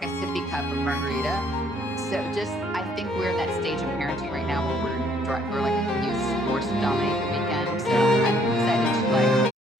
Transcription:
0.00 0.46 F2 medium
0.00 0.46 C#4 soft
0.00 0.46 G#4 medium
0.00 0.29 C#6 medium
0.28 0.46 C6 medium
0.46 1.10 E2 medium
0.46 1.12 C#4 medium
0.46 1.11 G#4 medium
0.46 0.87 G#5 medium
0.88 1.08 C#6 medium
1.08 1.74 D#2 medium
1.08 1.77 A#3 medium
1.08 1.74 G4 medium
1.08 1.51 C6 medium
1.52 1.60 A#5 medium
1.74 2.83 G#2 medium
1.74 2.37 C4 medium
1.74 2.83 G#4 soft
1.74 2.40 G#5 medium
2.40 2.64 D#4 medium
2.63 2.84 F4 medium
2.85 3.06 D#4 soft
3.06 3.58 F2 medium
3.06 4.25 F3 medium
3.06 3.49 A#4 medium
3.47 3.69 G#4 medium
3.47 3.57 C5 medium
3.67 4.19 C2 medium
3.67 3.86 F4 medium
3.86 3.94 C#4 medium
4.08 4.14 D#4 medium
4.08 4.18 C5 soft
4.21 4.29 F4 soft
4.28 4.78 E2 medium
4.28 4.90 G3 medium
4.28 5.28 E4 medium
4.68 4.78 C5 medium
4.88 5.38 E2 medium
4.88 5.50 C4 medium
5.28 5.37 C5 medium
5.48 5.98 F2 medium
5.48 6.09 G#3 medium
5.48 5.90 G#4 medium
5.88 6.10 G4 medium
5.88 5.97 C5 medium
6.07 6.57 C2 medium
6.07 6.67 A#3 medium
6.07 6.49 F4 medium
6.48 6.66 D#4 medium
6.48 6.57 C5 medium
6.67 7.17 G#2 medium
6.67 6.89 G#3 medium
6.67 7.64 F4 medium
6.87 7.08 G3 medium
7.07 7.85 F3 medium
7.07 7.16 C5 medium
7.26 7.75 G#2 medium
7.66 7.75 C5 medium
7.85 8.35 C3 medium
7.85 8.47 G#3 medium
7.85 8.27 A#4 loud
8.25 8.44 G#4 medium
8.25 8.34 G#5 medium
8.45 8.95 A#2 medium
8.45 9.04 A#3 medium
8.45 8.86 F4 loud
8.85 9.03 D#4 medium
8.85 8.94 G5 medium
9.04 9.51 C3 medium
9.04 9.51 G#3 medium
9.04 9.47 C5 loud
9.45 9.51 A#4 loud
9.45 9.51 G#5 medium

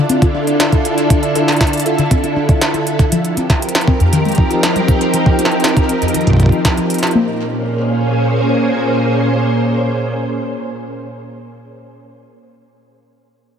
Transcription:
0.00 3.12 D3 medium
0.00 3.12 D4 medium
0.00 3.12 E4 medium
0.00 4.73 F4 medium
0.00 3.12 A4 medium
0.09 0.16 C4 medium
0.09 closed hi-hat medium
0.22 0.28 F4 medium
0.22 kick loud
0.22 closed hi-hat soft
0.35 0.38 D4 medium
0.47 0.51 D5 medium
0.47 closed hi-hat soft
0.60 snare loud
0.60 closed hi-hat medium
0.72 0.76 E4 medium
0.72 kick loud
0.72 closed hi-hat soft
0.85 closed hi-hat medium
0.98 closed hi-hat soft
1.10 1.17 D4 medium
1.10 kick loud
1.10 closed hi-hat medium
1.23 closed hi-hat soft
1.35 1.39 A4 medium
1.35 closed hi-hat medium
1.48 snare medium
1.48 closed hi-hat soft
1.52 closed hi-hat soft
1.56 closed hi-hat soft
1.61 kick medium
1.61 snare loud
1.61 closed hi-hat soft
1.67 closed hi-hat soft
1.73 closed hi-hat medium
1.77 closed hi-hat soft
1.80 closed hi-hat medium
1.82 closed hi-hat soft
1.86 1.90 A4 medium
1.86 closed hi-hat medium
1.98 2.05 D3 medium
1.98 closed hi-hat soft
2.11 2.18 C4 medium
2.11 kick medium
2.11 closed hi-hat medium
2.24 2.30 F4 medium
2.24 closed hi-hat soft
2.36 2.40 D4 medium
2.49 2.53 D5 medium
2.49 kick loud
2.49 closed hi-hat soft
2.61 snare loud
2.61 closed hi-hat medium
2.74 2.78 E4 medium
2.74 closed hi-hat soft
2.87 closed hi-hat medium
2.99 kick loud
2.99 closed hi-hat soft
3.12 7.15 F3 medium
3.12 3.18 F3 medium
3.12 closed hi-hat medium
3.23 7.15 C4 medium
3.23 7.15 G4 medium
3.23 7.15 A#4 medium
3.23 closed hi-hat soft
3.37 3.41 C4 medium
3.37 closed hi-hat medium
3.46 7.15 D#4 medium
3.46 kick medium
3.46 snare soft
3.46 closed hi-hat soft
3.62 closed hi-hat medium
3.69 closed hi-hat medium
3.75 snare loud
3.75 closed hi-hat medium
3.81 closed hi-hat soft
3.88 3.91 C4 medium
3.88 kick loud
4.00 4.07 F2 medium
4.00 closed hi-hat soft
4.13 4.19 D#3 medium
4.13 closed hi-hat medium
4.25 4.32 G#3 medium
4.25 closed hi-hat soft
4.29 closed hi-hat soft
4.32 closed hi-hat soft
4.35 4.42 F3 medium
4.35 kick medium
4.35 closed hi-hat soft
4.51 4.54 F4 medium
4.51 closed hi-hat soft
4.63 snare loud
4.63 closed hi-hat medium
4.76 4.80 G3 medium
4.76 closed hi-hat soft
4.88 kick medium
4.88 closed hi-hat medium
5.01 closed hi-hat soft
5.14 5.20 F3 medium
5.14 closed hi-hat medium
5.26 kick loud
5.39 5.43 C4 medium
5.39 closed hi-hat medium
5.45 snare medium
5.51 closed hi-hat soft
5.60 closed hi-hat soft
5.64 snare loud
5.64 closed hi-hat medium
5.77 kick loud
5.77 closed hi-hat soft
5.89 5.93 C4 medium
5.89 closed hi-hat medium
6.02 6.08 F2 medium
6.02 closed hi-hat soft
6.08 closed hi-hat soft
6.14 6.21 D#3 medium
6.14 closed hi-hat medium
6.21 closed hi-hat soft
6.27 6.33 G#3 medium
6.27 kick soft
6.27 closed hi-hat soft
6.30 kick soft
6.33 kick medium
6.37 6.46 F4 medium
6.37 kick medium
6.37 closed hi-hat soft
6.40 kick medium
6.43 kick medium
6.46 kick medium
6.49 6.59 D#3 medium
6.49 kick medium
6.49 closed hi-hat soft
6.65 kick loud
6.65 snare loud
6.65 closed hi-hat medium
6.77 6.84 F3 medium
6.77 closed hi-hat soft
6.90 closed hi-hat medium
6.94 closed hi-hat soft
6.98 closed hi-hat soft
7.03 snare medium
7.03 closed hi-hat soft
7.07 closed hi-hat soft
7.11 closed hi-hat soft
7.15 11.95 A#2 medium
7.15 7.39 A#3 medium
7.23 11.95 A#3 medium
7.30 11.95 C#4 medium
7.38 11.95 G#4 medium
7.45 11.95 C5 medium

